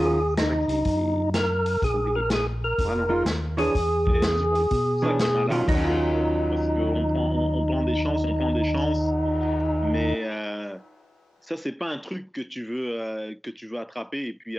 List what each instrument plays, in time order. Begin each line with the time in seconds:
Already playing: tonewheel organ D#2 G#4, hollow-body jazz guitar D#3 F#3 C#4 F4
0.37 tonewheel organ D#4, snare, closed hi-hat
0.68 tonewheel organ C#2, open hi-hat
0.85 tonewheel organ F#2, kick, open hi-hat
1.34 tonewheel organ A#4, snare, closed hi-hat
1.66 open hi-hat
1.82 tonewheel organ A#1 G#4, kick, open hi-hat
2.15 tonewheel organ A#4
2.30 tonewheel organ G#4, snare, closed hi-hat
2.64 tonewheel organ A#4
2.78 tonewheel organ F1, kick, open hi-hat
3.09 hollow-body jazz guitar G#3 D#4 F4
3.25 tonewheel organ D#2, snare, closed hi-hat
3.57 hollow-body jazz guitar E3 D4 G#4 C#5, tonewheel organ G#4, open hi-hat
3.75 tonewheel organ E2, kick, open hi-hat
4.07 kick
4.22 snare, closed hi-hat
4.55 open hi-hat
4.71 tonewheel organ B2, kick, open hi-hat
5.02 hollow-body jazz guitar E3 D4 G#4 C#5
5.19 snare, closed hi-hat
5.50 hollow-body jazz guitar D#3 F#3 C#4 F4, open hi-hat
5.59 hollow-body jazz guitar D#3
5.67 tonewheel organ D#2 D#4, hollow-body jazz guitar F#3, kick, crash
5.77 hollow-body jazz guitar C#4
5.84 hollow-body jazz guitar F4
6.00 cymbal swell